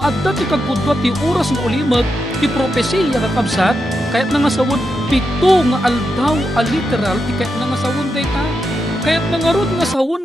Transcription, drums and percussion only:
0, 0, Header, 1, 2, 480
1, 0, Start_track
1, 0, Tempo, 788436
1, 1181, Time_signature, 4, 2, 24, 8
1, 6051, End_track
2, 0, Start_track
2, 0, Title_t, "Drums"
2, 222, Note_on_c, 9, 51, 77
2, 228, Note_on_c, 9, 38, 111
2, 283, Note_off_c, 9, 51, 0
2, 289, Note_off_c, 9, 38, 0
2, 461, Note_on_c, 9, 51, 63
2, 522, Note_off_c, 9, 51, 0
2, 702, Note_on_c, 9, 51, 92
2, 763, Note_off_c, 9, 51, 0
2, 942, Note_on_c, 9, 51, 60
2, 948, Note_on_c, 9, 38, 31
2, 1003, Note_off_c, 9, 51, 0
2, 1009, Note_off_c, 9, 38, 0
2, 1182, Note_on_c, 9, 51, 79
2, 1183, Note_on_c, 9, 36, 99
2, 1243, Note_off_c, 9, 51, 0
2, 1244, Note_off_c, 9, 36, 0
2, 1426, Note_on_c, 9, 51, 64
2, 1487, Note_off_c, 9, 51, 0
2, 1665, Note_on_c, 9, 51, 92
2, 1726, Note_off_c, 9, 51, 0
2, 1905, Note_on_c, 9, 51, 69
2, 1966, Note_off_c, 9, 51, 0
2, 2140, Note_on_c, 9, 51, 84
2, 2146, Note_on_c, 9, 38, 98
2, 2201, Note_off_c, 9, 51, 0
2, 2207, Note_off_c, 9, 38, 0
2, 2384, Note_on_c, 9, 51, 71
2, 2444, Note_off_c, 9, 51, 0
2, 2624, Note_on_c, 9, 51, 101
2, 2685, Note_off_c, 9, 51, 0
2, 2864, Note_on_c, 9, 51, 71
2, 2870, Note_on_c, 9, 38, 29
2, 2925, Note_off_c, 9, 51, 0
2, 2931, Note_off_c, 9, 38, 0
2, 3102, Note_on_c, 9, 36, 96
2, 3107, Note_on_c, 9, 51, 88
2, 3163, Note_off_c, 9, 36, 0
2, 3168, Note_off_c, 9, 51, 0
2, 3343, Note_on_c, 9, 51, 71
2, 3404, Note_off_c, 9, 51, 0
2, 3578, Note_on_c, 9, 51, 86
2, 3639, Note_off_c, 9, 51, 0
2, 3822, Note_on_c, 9, 51, 66
2, 3883, Note_off_c, 9, 51, 0
2, 4056, Note_on_c, 9, 51, 84
2, 4062, Note_on_c, 9, 38, 105
2, 4116, Note_off_c, 9, 51, 0
2, 4122, Note_off_c, 9, 38, 0
2, 4294, Note_on_c, 9, 51, 66
2, 4355, Note_off_c, 9, 51, 0
2, 4536, Note_on_c, 9, 51, 95
2, 4596, Note_off_c, 9, 51, 0
2, 4778, Note_on_c, 9, 51, 65
2, 4839, Note_off_c, 9, 51, 0
2, 5015, Note_on_c, 9, 51, 84
2, 5016, Note_on_c, 9, 36, 102
2, 5076, Note_off_c, 9, 36, 0
2, 5076, Note_off_c, 9, 51, 0
2, 5254, Note_on_c, 9, 51, 71
2, 5315, Note_off_c, 9, 51, 0
2, 5493, Note_on_c, 9, 51, 85
2, 5554, Note_off_c, 9, 51, 0
2, 5729, Note_on_c, 9, 51, 71
2, 5790, Note_off_c, 9, 51, 0
2, 5970, Note_on_c, 9, 51, 85
2, 5976, Note_on_c, 9, 38, 102
2, 6031, Note_off_c, 9, 51, 0
2, 6037, Note_off_c, 9, 38, 0
2, 6051, End_track
0, 0, End_of_file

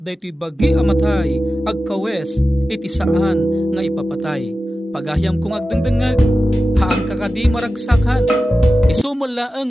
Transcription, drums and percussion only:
0, 0, Header, 1, 2, 480
1, 0, Start_track
1, 0, Key_signature, 4, "minor"
1, 0, Tempo, 697674
1, 415, Time_signature, 4, 2, 24, 8
1, 6202, End_track
2, 0, Start_track
2, 0, Title_t, "Drums"
2, 4256, Note_on_c, 9, 36, 92
2, 4263, Note_on_c, 9, 42, 55
2, 4324, Note_off_c, 9, 36, 0
2, 4332, Note_off_c, 9, 42, 0
2, 4489, Note_on_c, 9, 42, 53
2, 4558, Note_off_c, 9, 42, 0
2, 4656, Note_on_c, 9, 36, 65
2, 4663, Note_on_c, 9, 42, 30
2, 4724, Note_off_c, 9, 36, 0
2, 4732, Note_off_c, 9, 42, 0
2, 4749, Note_on_c, 9, 42, 71
2, 4754, Note_on_c, 9, 37, 89
2, 4818, Note_off_c, 9, 42, 0
2, 4823, Note_off_c, 9, 37, 0
2, 4972, Note_on_c, 9, 42, 44
2, 5040, Note_off_c, 9, 42, 0
2, 5122, Note_on_c, 9, 36, 75
2, 5191, Note_off_c, 9, 36, 0
2, 5223, Note_on_c, 9, 42, 62
2, 5291, Note_off_c, 9, 42, 0
2, 5445, Note_on_c, 9, 36, 84
2, 5456, Note_on_c, 9, 42, 50
2, 5514, Note_off_c, 9, 36, 0
2, 5525, Note_off_c, 9, 42, 0
2, 5612, Note_on_c, 9, 42, 28
2, 5681, Note_off_c, 9, 42, 0
2, 5694, Note_on_c, 9, 42, 71
2, 5710, Note_on_c, 9, 37, 86
2, 5763, Note_off_c, 9, 42, 0
2, 5779, Note_off_c, 9, 37, 0
2, 5936, Note_on_c, 9, 36, 70
2, 5936, Note_on_c, 9, 42, 50
2, 6005, Note_off_c, 9, 36, 0
2, 6005, Note_off_c, 9, 42, 0
2, 6076, Note_on_c, 9, 36, 79
2, 6145, Note_off_c, 9, 36, 0
2, 6182, Note_on_c, 9, 42, 55
2, 6202, Note_off_c, 9, 42, 0
2, 6202, End_track
0, 0, End_of_file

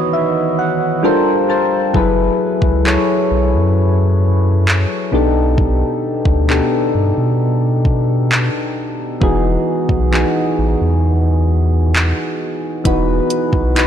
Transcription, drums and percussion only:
0, 0, Header, 1, 2, 480
1, 0, Start_track
1, 0, Tempo, 909091
1, 1026, Time_signature, 4, 2, 24, 8
1, 7321, End_track
2, 0, Start_track
2, 0, Title_t, "Drums"
2, 1026, Note_on_c, 9, 36, 96
2, 1079, Note_off_c, 9, 36, 0
2, 1383, Note_on_c, 9, 36, 83
2, 1435, Note_off_c, 9, 36, 0
2, 1513, Note_on_c, 9, 39, 101
2, 1566, Note_off_c, 9, 39, 0
2, 2473, Note_on_c, 9, 39, 108
2, 2526, Note_off_c, 9, 39, 0
2, 2946, Note_on_c, 9, 36, 98
2, 2999, Note_off_c, 9, 36, 0
2, 3302, Note_on_c, 9, 36, 92
2, 3355, Note_off_c, 9, 36, 0
2, 3433, Note_on_c, 9, 39, 103
2, 3485, Note_off_c, 9, 39, 0
2, 4145, Note_on_c, 9, 36, 86
2, 4198, Note_off_c, 9, 36, 0
2, 4394, Note_on_c, 9, 39, 114
2, 4446, Note_off_c, 9, 39, 0
2, 4866, Note_on_c, 9, 36, 105
2, 4919, Note_off_c, 9, 36, 0
2, 5223, Note_on_c, 9, 36, 86
2, 5275, Note_off_c, 9, 36, 0
2, 5353, Note_on_c, 9, 39, 107
2, 5406, Note_off_c, 9, 39, 0
2, 6314, Note_on_c, 9, 39, 116
2, 6367, Note_off_c, 9, 39, 0
2, 6786, Note_on_c, 9, 36, 108
2, 6786, Note_on_c, 9, 42, 70
2, 6839, Note_off_c, 9, 36, 0
2, 6839, Note_off_c, 9, 42, 0
2, 7024, Note_on_c, 9, 42, 55
2, 7077, Note_off_c, 9, 42, 0
2, 7142, Note_on_c, 9, 36, 94
2, 7195, Note_off_c, 9, 36, 0
2, 7267, Note_on_c, 9, 42, 62
2, 7273, Note_on_c, 9, 39, 114
2, 7320, Note_off_c, 9, 42, 0
2, 7321, Note_off_c, 9, 39, 0
2, 7321, End_track
0, 0, End_of_file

